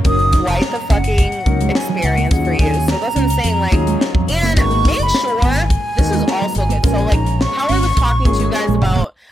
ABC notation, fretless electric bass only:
X:1
M:4/4
L:1/16
Q:1/4=106
K:D#m
V:1 name="Fretless electric bass" clef=bass
F,,,3 E,,, z2 F,,,3 z C,,2 z2 C,,2 | D,,2 D,,3 z C,,2 E,,2 D,,2 z E,, E,,, F,,, | G,,,3 F,,, z2 G,,,3 z D,,2 z2 G,,,2 | A,,,2 A,,,3 z G,,,2 A,,,2 G,,,2 z A,,, F,,, E,,, |]